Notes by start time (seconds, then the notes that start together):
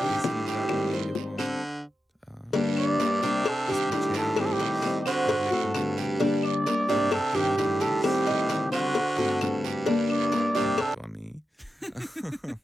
Already playing: C3 G4
0.01 D#3 G3 D4 G4
0.24 A2 D#3 G3 D4 G4, high bongo, low bongo, short guiro
0.47 G4, short guiro
0.69 D#3 G3 C4, high bongo, long guiro, claves
0.93 C5, high bongo
1.15 D#3 G3 C4, high bongo, short guiro
1.38 D3 G3 C4 A4, high bongo, short guiro, claves
2.53 G2 D3 G3 A#3 D4 G4, cowbell, long guiro
2.77 D5, claves
2.98 G3 A#3 D4 G4 A#4, cowbell, short guiro
3.22 C3 G3 A#3 D4 G4, short guiro
3.45 A4, muted nylon-string guitar stroke, cowbell, long guiro, claves
3.68 D#3 G3 D4 G4
3.91 A2 D#3 G3 D4 G4, cowbell, short guiro
4.14 G4 A4, cowbell, short guiro
4.36 D#3 G3 C4 G4, cowbell, long guiro, claves
4.45 A4
4.53 G4
4.60 D#4, cowbell
4.82 D#3 G3 C4, cowbell, short guiro
5.01 G4
5.05 D3 G3 C4 F#4 C5, short guiro, claves
5.28 muted nylon-string guitar stroke, cowbell, long guiro
5.50 A2 A3 C4 F#4 A4
5.74 G2 D3 A3 C4 F#4, cowbell, short guiro, claves
5.98 G4, short guiro
6.20 D3 G3 A#3 D4 G4, cowbell, long guiro
6.43 D5, claves
6.66 G3 A#3 D4 G4 A#4, cowbell, short guiro
6.89 C3 G3 A#3 D4 G4, short guiro
7.12 A4, muted nylon-string guitar stroke, cowbell, long guiro, claves
7.35 D#3 G3 D4 G4
7.57 A2 D#3 G3 D4 G4, cowbell, short guiro
7.80 G4 A4, cowbell, short guiro
8.02 D#3 G3 C4 G4, cowbell, long guiro, claves
8.26 D#4, cowbell
8.49 D#3 G3 C4, cowbell, short guiro
8.72 D3 G3 C4 F#4 C5, short guiro, claves
8.95 muted nylon-string guitar stroke, cowbell, long guiro
9.18 A3 C4 F#4 A4
9.41 G2 D3 A3 C4 F#4, cowbell, short guiro, claves
9.64 G4, short guiro
9.86 D3 G3 A#3 D4 G4, cowbell, long guiro
10.10 D5, claves
10.32 G3 A#3 D4 G4 A#4, cowbell, short guiro
10.55 C3 G3 A#3 D4 G4, short guiro
10.78 A4, muted nylon-string guitar stroke, cowbell, long guiro, claves